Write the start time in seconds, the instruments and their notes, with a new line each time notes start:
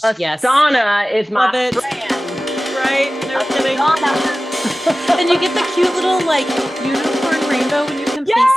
1.72 analog synth pad C4 D#4 G4 A#4 D5, synth texture C6, kick, ride
1.91 kick, ride
2.01 ride
2.09 snare, ride
2.19 ride
2.28 ride
2.38 kick
2.47 ride
2.57 snare
2.66 ride
2.84 snare, ride
2.94 snare
3.03 ride
3.21 analog synth pad C4 D#4 G4 A#4 D5, kick, ride
3.40 ride
3.50 snare
3.59 snare, ride
3.68 kick
3.78 ride
3.88 kick
3.96 ride
4.06 snare
4.15 snare, ride
4.19 snare, ride
4.24 snare, ride
4.34 ride
4.52 snare, open hi-hat
4.70 analog synth pad C4 D#4 G4 A#4 D5, kick, ride
4.90 kick, ride
4.99 ride
5.08 snare, ride
5.18 ride
5.27 ride
5.35 kick
5.46 ride
5.55 snare
5.64 ride
5.83 snare, ride
5.93 snare
6.01 ride
6.20 analog synth pad C4 D#4 G4 A#4 D5, kick, ride
6.38 ride
6.49 snare
6.56 snare, ride
6.66 kick
6.76 ride
6.85 kick
6.94 snare, ride
7.04 snare, ride
7.13 snare, ride
7.22 snare, ride
7.32 snare, ride
7.41 snare, ride
7.50 snare, ride
7.60 snare, ride
7.69 analog synth pad D#4 G4 A#4, kick, ride
7.88 kick, ride
7.97 ride
8.07 snare, ride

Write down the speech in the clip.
Asana yes. Asana is my friend. Right. No Asana. kidding and you get the cute little like unicorn rainbow when you complete yes!